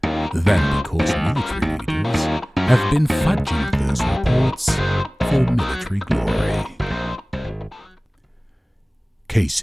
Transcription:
X:1
M:4/4
L:1/16
Q:"Swing 16ths" 1/4=113
K:Ab
V:1 name="Overdriven electric guitar"
[G,DFB]2 z [G,DFB] [G,DFc]2 z [G,DFc] z2 [G,DFB]2 z3 [G,DFB] | [G,DFB]2 z [G,DFB] [G,DFc]2 z [G,DFc] z2 [G,DFB]2 z2 [G,DFB]2 | [_G,CEB]2 z [G,CEB] [G,CEc]2 z [G,CEc] z2 [G,CEB]2 z3 [G,CEB] | [_G,CEB]2 z [G,CEB] [G,CEc]2 z [G,CEc] z2 [G,CEB]2 z3 [CEB] |]
V:2 name="Slap bass" clef=bass
E,,2 z E,, D,,2 z E,, E,,2 z2 E,, z E, z | E,,2 z _G,, =G,,2 z E,, D,,2 z2 D,,2 B,,, z | A,,,2 z A,,, _G,,,2 z B,,, B,,,2 z4 B,,, =A,,, | A,,,2 z _G,,, B,,,2 z C,, A,,,2 z4 G,,,2 |]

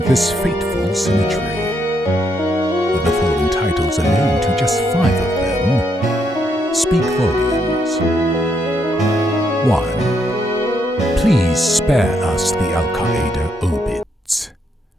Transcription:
X:1
M:6/8
L:1/16
Q:3/8=60
K:Gb
V:1 name="Violin section"
f6 g6 | g12- | g12 | [K:B] e6 d6 |
e6 e6 | d6 e6 | c8- c2 z2 |]
V:2 name="Violin section"
=d6 e6 | d12 | f6 e6 | [K:B] c6 B6 |
B6 c6 | B6 B6 | A8- A2 z2 |]
V:3 name="Viola section"
B12 | B6 G6 | A6 B6 | [K:B] F6 F6 |
G12 | F6 G6 | F8- F2 z2 |]
V:4 name="Bassoon"
A,2 =G,2 F, G, _G,2 B, A, B,2 | D2 E2 F G A2 G2 F E | D2 C2 B, C B,2 D C D2 | [K:B] C2 D2 E F G2 F E D2 |
E2 B,2 C D E2 D C B,2 | F,2 G,2 A, B, C2 B,2 G,2 | A,6 z4 G,2 |]
V:5 name="Harpsichord"
[F,,=D]6 [E,,B,E]6 | G,,6 [B,,B,D]6 | [A,,CF]6 [G,,D]6 | [K:B] [A,,CE]6 [B,,B,F]6 |
E,,6 [G,,G,B,E]6 | [B,,B,D]6 [E,,G,B,E]6 | F,,6 [A,,C]6 |]
V:6 name="Cello section" clef=bass
F,,6 E,,6 | G,,6 B,,6 | A,,6 G,,6 | [K:B] A,,6 B,,6 |
E,,6 G,,6 | B,,6 E,,6 | F,,6 A,,6 |]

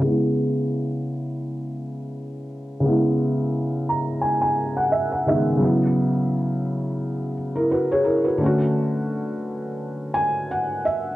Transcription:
X:1
M:4/4
L:1/16
Q:"Swing 16ths" 1/4=86
K:C#m
V:1 name="Felt piano"
z16 | z6 ^a2 g g2 f e f e2 | z8 z3 [E^A] [FB] [Gc] [EA] [FB]- | [FB] z8 z g2 f2 e2 |]
V:2 name="Felt piano" clef=bass
[C,G,B,E]16 | [C,G,B,E]12- [C,G,B,E]2 [C,D,G,B,]2 | [C,F,B,E]12 z4 | [=D,A,CF]16 |]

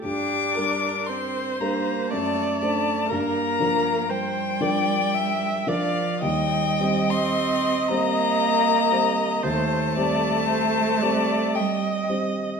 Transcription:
X:1
M:3/4
L:1/16
Q:1/4=57
K:Gdor
V:1 name="Violin"
d'4 c'2 b2 a2 a2 | b4 g6 f2 | [K:Cdor] g3 c'3 b6 | a8 g2 z2 |]
V:2 name="Viola"
G2 B2 c4 d4 | B4 c2 d2 e2 d2 | [K:Cdor] e12 | c2 d2 c2 d2 e4 |]
V:3 name="Grand piano"
G,,2 [G,DB]4 [G,DB]2 ^F,,2 [A,Dc]2 | G,,2 [F,DB]4 [F,DB]4 [F,DB]2 | [K:Cdor] E,,2 [G,Cc]4 [G,Cc]4 [G,Cc]2 | E,,2 [G,Cc]4 [G,Cc]4 [G,Cc]2 |]
V:4 name="Cello"
D4 C2 B,2 A,2 A,2 | B,4 G,6 F,2 | [K:Cdor] G,3 C3 B,6 | A,8 G,2 z2 |]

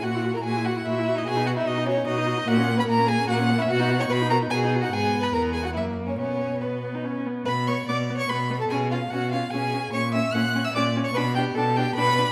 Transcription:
X:1
M:3/4
L:1/16
Q:1/4=147
K:B
V:1 name="Violin"
f3 a g2 f2 e3 d | g2 f e d2 c2 d4 | f3 b a2 g2 f3 e | f3 c' b2 a2 g3 f |
g3 b a2 g f e3 c | c4 B6 z2 | [K:Bm] b2 c'2 d'3 c' b3 a | ^g2 ^e2 f2 e2 g4 |
c'2 e'2 f'3 e' d'3 c' | b2 g2 a2 g2 b4 |]
V:2 name="Violin"
F3 A G2 F2 E3 D | G2 F E D2 C2 D4 | F3 B A2 G2 F3 E | F3 c B2 A2 G3 F |
G3 B A2 G F E3 C | C4 B,6 z2 | [K:Bm] B2 c2 d3 c B3 A | ^G2 ^E2 F2 E2 G4 |
c2 e2 f3 e d3 c | B2 G2 A2 G2 B4 |]
V:3 name="Viola"
F E F E F E F E F E F E | F D F D F D F D F D F D | A, C A, C A, C A, C A, C A, C | F D F D F D F D F D F D |
B,4 B,4 A,4 | B,4 B,3 D C2 B,2 | [K:Bm] B,2 B,2 B,2 B,2 B,2 B,2 | C2 C2 C2 C2 C2 C2 |
C2 C2 C2 C2 C2 C2 | D2 D2 D2 D2 D2 D2 |]
V:4 name="Cello" clef=bass
A,,4 A,,4 A,,4 | B,,4 B,,4 B,,4 | A,,4 A,,4 A,,4 | B,,4 B,,4 B,,4 |
G,,4 E,,4 F,,4 | B,,8- B,,2 z2 | [K:Bm] B,,4 B,,4 B,,4 | B,,4 B,,4 B,,4 |
^A,,4 A,,4 A,,4 | B,,4 B,,4 B,,4 |]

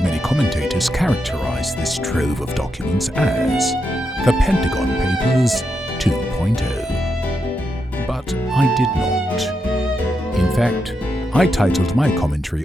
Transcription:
X:1
M:4/4
L:1/16
Q:"Swing" 1/4=175
K:Em
V:1 name="Violin"
d6 B4 z2 d2 e2- | e6 z8 z2 | z4 e4 f4 g4 | a4 g4 g4 e4 |
d6 B4 z2 d2 e2- | e6 z8 z2 | z2 a6 f4 ^d4 | ^d4 B4 c4 z2 B2- |
B6 z8 z2 |]
V:2 name="Steel-string acoustic guitar"
[E,B,DG]2 z2 [E,B,DG] z [B,DG]2 [E,B,DG]2 z2 [E,B,DG] z3 | [E,B,DG]2 z2 [E,B,DG] z [B,DG]2 [E,B,DG]2 z2 [E,B,DG] z3 | [E,G,CEA]2 z2 [E,G,CEA] z [CEA]2 [E,G,CEA]2 z2 [E,G,CEA] z3 | [E,G,CEA]2 z2 [E,G,CEA] z [CEA]2 [E,G,CEA]2 z2 [E,G,CEA] z3 |
[E,B,DG]2 z2 [E,B,DG] z [B,DG]2 [E,B,DG]2 z2 [E,B,DG] z3 | [E,B,DG]2 z2 [E,B,DG] z [B,DG]2 [E,B,DG]2 z2 [E,B,DG] z3 | [B,,F,A,^DF]2 z2 [B,,F,A,DF] z [A,DF]2 [B,,F,A,DF]2 z2 [B,,F,A,DF] z3 | [B,,F,A,^DF]2 z2 [B,,F,A,DF] z [A,DF]2 [B,,F,A,DF]2 z2 [B,,F,A,DF] z3 |
[E,G,CEA]2 z2 [E,G,CEA] z [CEA]2 [E,G,CEA]2 z2 [E,G,CEA] z3 |]
V:3 name="Upright bass" clef=bass
E,,,8 B,,,8 | E,,,8 B,,,8 | A,,,8 E,,,8 | A,,,8 E,,,8 |
E,,,8 B,,,8 | E,,,8 B,,,8 | B,,,8 F,,8 | B,,,4 ^D,,4 C,,4 B,,,4 |
A,,,8 E,,8 |]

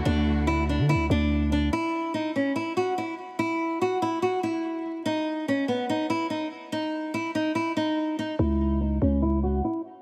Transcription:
X:1
M:4/4
L:1/16
Q:1/4=144
K:C#m
V:1 name="Nylon-string guitar"
=D4 E2 D2 E2 D4 D2 | E4 D2 C2 E2 F2 E2 z2 | E4 F2 E2 F2 E6 | D4 C2 B,2 D2 E2 D2 z2 |
D4 E2 D2 E2 D4 D2 | E4 D2 C2 E2 F2 E2 z2 |]
V:2 name="String section"
[=D,A,EF]16 | z16 | z16 | z16 |
z16 | z16 |]
V:3 name="808-style bass" clef=bass
=D,,6- D,, =D,3/2 D,,3/2 D,,6 | z16 | z16 | z16 |
z16 | C,,6 C,,6 z4 |]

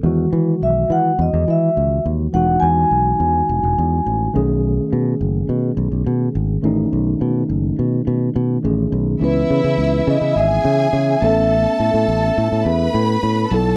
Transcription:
X:1
M:4/4
L:1/16
Q:1/4=104
K:E
V:1 name="Vibraphone"
z4 e2 f2 d2 e4 z2 | f2 g12 z2 | z16 | z16 |
B6 d2 e6 e2- | e8- e2 z6 |]
V:2 name="String section"
z16 | z16 | z16 | z16 |
[Ee]8 [Gg]6 [Aa]2- | [Aa]8 [Bb]6 [Aa]2 |]
V:3 name="Tine electric piano"
[D,E,G,F]16 | [E,G,DF]12- [E,G,DF]2 [D,A,CG]2- | [D,A,CG]12- [D,A,CG]2 [D,A,CD]2- | [D,A,CD]12 [D,A,CG]4 |
[E,B,CE]12- [E,B,CE]2 [A,B,CA]2- | [A,B,CA]12- [A,B,CA]2 [F,B,EA]2 |]
V:4 name="Fingered electric bass" clef=bass
E,,2 E,2 B,,,2 E,2 E,, E,, E,2 C,,2 D,,2 | E,,,2 E,,2 B,,,2 E,,2 E,,, E,,, E,,2 A,,,2 B,,,2- | B,,,2 B,,2 F,,,2 B,,2 B,,, B,,, B,,2 G,,,2 A,,,2 | B,,,2 B,,2 F,,,2 B,,2 B,,2 B,,2 A,,,2 B,,,2 |
C,,2 C, C, C,,2 C, C, G,,,2 C,2 C,2 A,,,2- | A,,,2 A,, A,, A,,,2 A,, A,, E,,2 A,,2 A,,2 B,,,2 |]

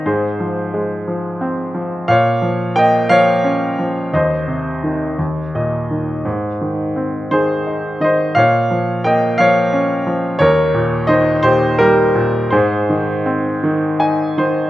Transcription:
X:1
M:6/8
L:1/8
Q:3/8=57
K:Ab
V:1 name="Grand piano"
[Ac]2 z4 | [df]2 [eg] [df]3 | [ce]2 z2 e2 | z3 [Ac]2 [ce] |
[df]2 [eg] [df]2 z | [Bd]2 [ce] [Gc] [GB]2 | [Ac]4 a c |]
V:2 name="Grand piano" clef=bass
A,, F, A, F, C F, | B,, F, B, F, D F, | E,, C, E, E,, B,, E, | A,, E, C E, E E, |
B,, F, B, F, D F, | E,, B,, E, B,, G, B,, | A,, E, C E, E E, |]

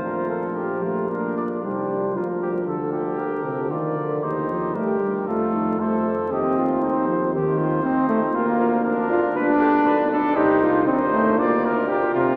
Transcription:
X:1
M:4/4
L:1/8
Q:1/4=117
K:Bb
V:1 name="Trumpet"
F B3 B d c2 | B2 A2 B2 d2 | c2 B2 A2 c2 | e z c2 c4 |
B2 B2 =B2 d2 | c2 c2 d B B2 |]
V:2 name="Cornet"
B A G F D2 D2 | F G A G3 F2 | E2 G2 F2 A2 | G F E z G F E2 |
F2 D2 =B G B A | G F E2 F2 G F |]
V:3 name="French horn"
D2 G2 F2 E D | F4 G A B2 | G4 F E F A | G F E z G F E2 |
F F D D F A3 | G F E2 F2 F2 |]
V:4 name="Trombone"
F,3 A, B,2 G,2 | F,2 D,3 C, E, D, | E, F, A, G, A,2 A, z | C3 F, E,2 C A, |
B,3 F D3 D | E2 C A, B,2 z C, |]
V:5 name="Bass trombone" clef=bass
B,,,6 C,,2 | D,,8 | E,,2 G,,2 F,,4 | E,,6- E,, z |
D,,4 G,,,2 =B,,,2 | C,,2 E,,2 D,,4 |]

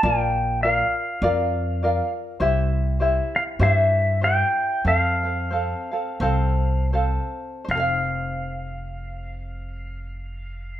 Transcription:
X:1
M:4/4
L:1/8
Q:"Swing" 1/4=93
K:F
V:1 name="Pedal steel guitar"
g2 f4- f z | z3 f e2 g2 | f6 z2 | f8 |]
V:2 name="Ukulele"
[FBdf]2 [FBdf]2 [FBdf]2 [FBdf]2 | [EGce]2 [EGce]2 [EGce]2 [EGce]2 | [CAcf] [CAf] [CAcf] [CAf] [CAcf]2 [CAcf]2 | [CAcf]8 |]
V:3 name="Upright bass" clef=bass
B,,,4 F,,4 | C,,4 G,,4 | F,,4 C,,4 | F,,,8 |]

